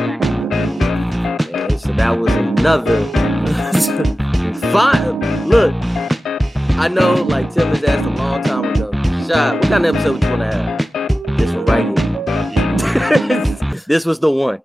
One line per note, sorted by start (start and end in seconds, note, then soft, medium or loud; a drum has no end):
0.00 0.11 C#4 loud
0.06 0.14 C#4 medium
0.06 0.14 D#4 loud
0.06 muted clean electric guitar stroke soft
0.20 0.37 A#1 medium
0.20 0.77 G#3 medium
0.20 0.78 C4 medium
0.20 0.78 C#4 medium
0.20 0.78 F4 loud
0.20 snare loud
0.20 clap loud
0.20 closed hi-hat medium
0.37 muted clean electric guitar stroke soft
0.50 0.66 A1 medium
0.50 0.70 C#4 medium
0.50 0.66 G#4 medium
0.50 0.66 C5 loud
0.50 0.66 D#5 loud
0.50 open hi-hat medium
0.67 muted clean electric guitar stroke soft
0.80 1.07 A#1 loud
0.80 1.01 C#4 medium
0.80 0.96 G#4 medium
0.80 0.96 C5 medium
0.80 0.95 D#5 medium
0.80 kick loud
0.80 closed hi-hat medium
0.96 muted clean electric guitar stroke soft
1.09 1.25 A#1 loud
1.09 muted clean electric guitar stroke soft
1.09 closed hi-hat medium
1.25 1.38 C#4 medium
1.25 1.38 G#4 medium
1.25 1.38 C5 medium
1.25 1.39 F5 medium
1.39 muted clean electric guitar stroke soft
1.39 snare medium
1.39 clap medium
1.39 closed hi-hat medium
1.54 1.66 C#4 medium
1.54 1.67 G#4 medium
1.54 1.67 C5 medium
1.54 1.68 D#5 medium
1.68 muted clean electric guitar stroke soft
1.68 muted picked electric bass stroke soft
1.68 kick medium
1.68 closed hi-hat medium
1.83 1.97 C#2 medium
1.83 muted clean electric guitar stroke soft
1.97 2.13 F2 loud
1.97 muted clean electric guitar stroke soft
1.97 kick medium
1.97 closed hi-hat medium
2.13 muted clean electric guitar stroke medium
2.26 2.42 A#2 loud
2.26 2.71 G#3 medium
2.26 2.70 C4 medium
2.26 2.48 C#4 medium
2.26 2.71 C#4 medium
2.26 2.71 D#4 loud
2.26 2.42 G#4 loud
2.26 2.42 C5 medium
2.26 2.55 C5 medium
2.26 2.41 D#5 loud
2.26 kick medium
2.26 closed hi-hat medium
2.42 muted clean electric guitar stroke medium
2.57 2.72 A#1 loud
2.57 2.85 A#4 medium
2.57 snare loud
2.57 clap loud
2.57 closed hi-hat medium
2.72 muted clean electric guitar stroke soft
2.86 3.01 A1 medium
2.86 3.05 C#4 medium
2.86 3.00 G#4 medium
2.86 3.14 G#4 medium
2.86 3.00 C5 medium
2.86 2.99 D#5 medium
2.86 open hi-hat medium
3.00 muted clean electric guitar stroke medium
3.14 3.42 A#1 loud
3.14 3.44 G#3 medium
3.14 3.44 C4 medium
3.14 3.36 C#4 loud
3.14 3.45 C#4 medium
3.14 3.45 D#4 medium
3.14 3.29 G#4 medium
3.14 3.29 C5 medium
3.14 3.28 D#5 loud
3.14 kick loud
3.14 closed hi-hat medium
3.30 muted clean electric guitar stroke soft
3.44 3.60 A#1 loud
3.44 muted clean electric guitar stroke soft
3.44 closed hi-hat medium
3.59 3.72 C#4 medium
3.59 3.72 G#4 medium
3.59 3.72 C5 medium
3.59 3.74 F5 medium
3.75 4.11 G#3 medium
3.75 4.11 C4 medium
3.75 4.11 C#4 medium
3.75 4.11 D#4 loud
3.75 snare loud
3.75 clap medium
3.75 closed hi-hat medium
3.88 4.02 C#4 medium
3.88 4.03 G#4 medium
3.88 4.03 C5 medium
3.88 4.03 D#5 medium
4.03 muted clean electric guitar stroke soft
4.03 muted picked electric bass stroke medium
4.03 kick medium
4.03 closed hi-hat medium
4.19 4.32 C#2 medium
4.19 muted clean electric guitar stroke soft
4.33 4.48 F2 medium
4.33 muted clean electric guitar stroke soft
4.33 kick medium
4.33 closed hi-hat medium
4.50 4.56 C#4 medium
4.50 4.57 D#4 medium
4.62 4.77 A#2 medium
4.62 4.78 C#4 medium
4.62 4.71 C#4 medium
4.62 4.71 D#4 loud
4.62 4.78 G#4 medium
4.62 4.77 C5 medium
4.62 4.77 D#5 medium
4.62 closed hi-hat medium
4.78 4.85 C#4 medium
4.78 4.86 D#4 loud
4.78 muted clean electric guitar stroke soft
4.92 5.07 A#1 medium
4.92 5.49 G#3 medium
4.92 5.49 C4 medium
4.92 5.49 C#4 medium
4.92 5.49 D#4 loud
4.92 snare loud
4.92 clap medium
4.92 closed hi-hat medium
5.08 muted clean electric guitar stroke soft
5.21 5.36 A1 medium
5.21 5.42 C#4 medium
5.21 5.37 G#4 medium
5.21 5.37 C5 medium
5.21 5.36 D#5 medium
5.21 open hi-hat medium
5.37 muted clean electric guitar stroke soft
5.50 5.78 A#1 medium
5.50 5.70 C#4 medium
5.50 5.66 G#4 medium
5.50 5.65 C5 medium
5.50 5.65 D#5 medium
5.50 kick loud
5.50 closed hi-hat medium
5.66 muted clean electric guitar stroke soft
5.80 5.95 A#1 loud
5.80 muted clean electric guitar stroke soft
5.80 open hi-hat medium
5.96 6.08 C#4 soft
5.96 6.09 G#4 medium
5.96 6.09 C5 medium
5.96 6.10 F5 medium
6.09 muted clean electric guitar stroke soft
6.09 snare loud
6.09 clap medium
6.09 closed hi-hat medium
6.25 6.38 C#4 medium
6.25 6.38 G#4 medium
6.25 6.39 C5 medium
6.25 6.39 D#5 medium
6.40 muted clean electric guitar stroke soft
6.40 muted picked electric bass stroke soft
6.40 kick medium
6.40 open hi-hat medium
6.56 6.68 C#2 medium
6.56 muted clean electric guitar stroke soft
6.69 6.83 F2 loud
6.69 muted clean electric guitar stroke soft
6.69 kick medium
6.69 snare medium
6.86 muted clean electric guitar stroke soft
6.98 7.13 A#2 medium
6.98 7.41 G#3 loud
6.98 7.41 C4 medium
6.98 7.19 C#4 medium
6.98 7.42 C#4 medium
6.98 7.42 D#4 loud
6.98 7.15 G#4 loud
6.98 7.14 C5 loud
6.98 7.14 D#5 medium
6.98 snare medium
7.15 muted clean electric guitar stroke soft
7.15 snare medium
7.29 7.43 A#1 medium
7.29 snare medium
7.44 muted clean electric guitar stroke soft
7.58 7.72 A1 medium
7.58 7.76 C#4 medium
7.58 7.74 G#4 medium
7.58 7.73 C5 medium
7.58 7.73 D#5 medium
7.58 snare loud
7.73 muted clean electric guitar stroke soft
7.73 snare loud
7.87 8.13 A#1 loud
7.87 8.15 G#3 medium
7.87 8.15 C4 medium
7.87 8.06 C#4 loud
7.87 8.15 C#4 medium
7.87 8.15 D#4 loud
7.87 8.02 G#4 loud
7.87 8.02 C5 loud
7.87 8.01 D#5 loud
7.87 kick loud
7.87 closed hi-hat loud
8.02 muted clean electric guitar stroke soft
8.16 8.31 A#1 loud
8.16 muted clean electric guitar stroke soft
8.16 closed hi-hat medium
8.32 8.46 C#4 medium
8.32 8.46 G#4 medium
8.32 8.46 C5 medium
8.32 8.45 F5 medium
8.45 8.81 G#3 medium
8.45 8.81 C4 medium
8.45 8.81 C#4 medium
8.45 8.81 D#4 medium
8.45 muted clean electric guitar stroke soft
8.45 snare loud
8.45 clap medium
8.45 closed hi-hat medium
8.63 8.75 C#4 medium
8.63 8.76 G#4 medium
8.63 8.76 C5 medium
8.63 8.76 D#5 medium
8.75 muted picked electric bass stroke soft
8.75 kick medium
8.75 closed hi-hat medium
8.92 9.04 C#2 medium
8.92 muted clean electric guitar stroke soft
9.04 9.18 F2 medium
9.04 muted clean electric guitar stroke soft
9.04 kick medium
9.04 closed hi-hat medium
9.19 9.26 C#4 medium
9.19 9.27 D#4 medium
9.19 muted clean electric guitar stroke soft
9.32 9.48 A#2 medium
9.32 9.41 C#4 medium
9.32 9.50 C#4 medium
9.32 9.41 D#4 loud
9.32 9.50 G#4 medium
9.32 9.50 C5 medium
9.32 closed hi-hat medium
9.37 9.50 D#5 medium
9.48 9.55 C#4 medium
9.48 9.56 D#4 loud
9.48 9.64 D#5 medium
9.52 9.65 C#4 soft
9.52 9.64 G#4 medium
9.52 9.64 C5 medium
9.62 9.77 A#1 medium
9.62 10.19 G#3 loud
9.62 10.19 C4 medium
9.62 10.19 C#4 medium
9.62 10.20 D#4 loud
9.62 snare loud
9.62 clap loud
9.62 closed hi-hat medium
9.81 muted clean electric guitar stroke medium
9.93 10.07 A1 medium
9.93 10.12 C#4 medium
9.93 10.09 G#4 medium
9.93 10.08 C5 medium
9.93 10.08 D#5 medium
9.93 open hi-hat medium
10.09 muted clean electric guitar stroke soft
10.22 10.48 A#1 medium
10.22 10.41 C#4 medium
10.22 10.37 G#4 medium
10.22 10.37 C5 medium
10.22 10.36 D#5 medium
10.22 kick loud
10.22 closed hi-hat medium
10.37 muted clean electric guitar stroke soft
10.51 10.66 A#1 loud
10.51 muted clean electric guitar stroke soft
10.51 closed hi-hat medium
10.67 10.79 C#4 soft
10.67 10.79 G#4 medium
10.67 10.79 C5 medium
10.67 10.80 F5 medium
10.79 muted clean electric guitar stroke soft
10.79 snare medium
10.79 clap medium
10.79 closed hi-hat medium
10.95 11.08 C#4 medium
10.95 11.08 G#4 medium
10.95 11.08 C5 medium
10.95 11.09 D#5 medium
11.09 11.38 G4 medium
11.09 muted picked electric bass stroke soft
11.09 kick medium
11.09 closed hi-hat medium
11.25 11.38 C#2 medium
11.25 muted clean electric guitar stroke soft
11.38 11.53 F2 medium
11.38 11.54 G#4 medium
11.38 muted clean electric guitar stroke soft
11.38 kick medium
11.38 closed hi-hat medium
11.54 11.68 A#4 medium
11.54 muted clean electric guitar stroke soft
11.67 11.82 A#2 loud
11.67 12.12 G#3 loud
11.67 12.12 C4 medium
11.67 11.89 C#4 medium
11.67 12.12 C#4 medium
11.67 12.12 D#4 loud
11.67 11.84 G#4 medium
11.67 11.83 C5 medium
11.67 11.97 C5 medium
11.67 11.83 D#5 medium
11.67 kick loud
11.67 closed hi-hat medium
11.84 muted clean electric guitar stroke soft
11.97 12.12 A#1 loud
11.97 12.13 D#5 medium
11.97 snare loud
11.97 clap loud
11.97 closed hi-hat medium
12.14 12.27 C#5 medium
12.14 muted clean electric guitar stroke soft
12.27 12.41 A1 medium
12.27 12.48 C#4 medium
12.27 12.43 G#4 medium
12.27 12.43 C5 medium
12.27 12.42 D#5 medium
12.27 12.55 F5 medium
12.27 open hi-hat medium
12.43 muted clean electric guitar stroke soft
12.56 12.83 A#1 loud
12.56 12.85 G#3 medium
12.56 12.85 C4 medium
12.56 12.85 C#4 medium
12.56 12.76 C#4 loud
12.56 12.85 D#4 loud
12.56 12.73 G#4 loud
12.56 12.72 C5 loud
12.56 12.72 D#5 loud
12.56 kick loud
12.56 closed hi-hat medium
12.73 muted clean electric guitar stroke soft
12.86 13.00 A#1 loud
12.86 muted clean electric guitar stroke soft
12.86 closed hi-hat medium
13.00 13.14 C#4 medium
13.00 13.15 G#4 soft
13.00 13.15 C5 medium
13.00 13.15 F5 medium
13.15 13.51 G#3 medium
13.15 13.51 C4 medium
13.15 13.51 C#4 medium
13.15 13.51 D#4 loud
13.15 muted clean electric guitar stroke soft
13.15 snare loud
13.15 clap medium
13.15 closed hi-hat medium
13.31 13.44 C#4 medium
13.31 13.44 G#4 medium
13.31 13.45 C5 medium
13.31 13.44 D#5 loud
13.45 muted picked electric bass stroke medium
13.45 kick medium
13.45 closed hi-hat medium
13.60 13.73 C#2 medium
13.60 muted clean electric guitar stroke soft